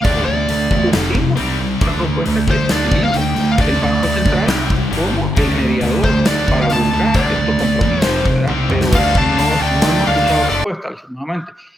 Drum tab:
CC |----------------|----------------|----------------|----------------|
HH |o---o---o---o---|o---o---o---o---|o---o---o---o---|o---o---o---o---|
SD |--------o-------|--------o-----o-|--------o-------|--------o-------|
T1 |----------------|----------------|----------------|----------------|
T2 |----------------|----------------|----------------|----------------|
BD |o-----o---o-----|o-----o---o-----|o-----o---o-----|o-----o---o-----|

CC |----------------|x---------------|
HH |o---o---o-------|----o---o---o---|
SD |--------o------o|--------o--o----|
T1 |------------o---|----------------|
T2 |--------------o-|----------------|
BD |o-----o---o-----|o-o-------------|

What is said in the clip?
Sí. Sugerimos una propuesta que se utilice el Banco Central como el mediador para buscar estos compromisos, ¿verdad? Pero no, no hemos escuchado respuesta, nuevamente.